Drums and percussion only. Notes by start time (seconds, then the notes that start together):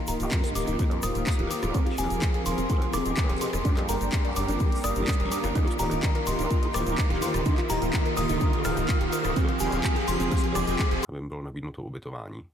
0.07 open hi-hat, shaker
0.20 closed hi-hat, shaker
0.31 kick, clap, closed hi-hat, shaker
0.44 closed hi-hat
0.55 open hi-hat, shaker
0.67 closed hi-hat, shaker
0.79 kick, closed hi-hat, shaker
0.91 closed hi-hat
1.03 cross-stick, open hi-hat, shaker
1.15 closed hi-hat, shaker
1.27 kick, clap, closed hi-hat, shaker
1.39 closed hi-hat
1.51 open hi-hat, shaker
1.63 cross-stick, closed hi-hat, shaker
1.74 kick, closed hi-hat, shaker
1.87 closed hi-hat
1.98 open hi-hat, shaker
2.10 closed hi-hat, shaker
2.22 kick, clap, closed hi-hat, shaker
2.34 closed hi-hat
2.46 open hi-hat, shaker
2.58 closed hi-hat, shaker
2.69 kick, closed hi-hat, shaker
2.82 closed hi-hat
2.93 cross-stick, open hi-hat, shaker
3.05 closed hi-hat, shaker
3.17 kick, clap, closed hi-hat, shaker
3.29 closed hi-hat
3.41 open hi-hat, shaker
3.53 cross-stick, closed hi-hat, shaker
3.65 kick, closed hi-hat, shaker
3.77 clap, closed hi-hat
3.89 open hi-hat, shaker
4.01 closed hi-hat, shaker
4.12 kick, clap, closed hi-hat, shaker
4.25 closed hi-hat
4.36 open hi-hat, shaker
4.49 closed hi-hat, shaker
4.60 kick, closed hi-hat, shaker
4.72 closed hi-hat
4.84 cross-stick, open hi-hat, shaker
4.95 closed hi-hat, shaker
5.07 kick, clap, closed hi-hat, shaker
5.20 closed hi-hat
5.32 open hi-hat, shaker
5.44 cross-stick, closed hi-hat, shaker
5.55 kick, closed hi-hat, shaker
5.68 closed hi-hat
5.79 open hi-hat, shaker
5.91 closed hi-hat, shaker
6.03 kick, clap, closed hi-hat, shaker
6.15 closed hi-hat
6.27 open hi-hat, shaker
6.39 closed hi-hat, shaker
6.51 kick, closed hi-hat, shaker
6.63 closed hi-hat
6.74 cross-stick, open hi-hat, shaker
6.86 closed hi-hat, shaker
6.98 kick, clap, closed hi-hat, shaker
7.10 closed hi-hat
7.22 open hi-hat, shaker
7.34 cross-stick, closed hi-hat, shaker
7.45 kick, closed hi-hat, shaker
7.58 clap, closed hi-hat
7.70 open hi-hat, shaker
7.82 closed hi-hat, shaker
7.93 kick, clap, closed hi-hat, shaker
8.06 closed hi-hat
8.17 open hi-hat, shaker
8.29 closed hi-hat, shaker
8.40 kick, closed hi-hat, shaker
8.53 closed hi-hat
8.64 cross-stick, open hi-hat, shaker
8.77 closed hi-hat, shaker
8.88 kick, clap, closed hi-hat, shaker
9.01 closed hi-hat
9.12 open hi-hat, shaker
9.24 cross-stick, closed hi-hat, shaker
9.36 kick, closed hi-hat, shaker
9.49 closed hi-hat
9.60 open hi-hat, shaker
9.72 closed hi-hat, shaker
9.84 kick, clap, closed hi-hat, shaker
9.96 closed hi-hat
10.08 open hi-hat, shaker
10.20 closed hi-hat, shaker
10.31 kick, closed hi-hat, shaker
10.44 closed hi-hat
10.55 cross-stick, open hi-hat, shaker
10.67 closed hi-hat, shaker
10.79 kick, clap, closed hi-hat, shaker
10.91 closed hi-hat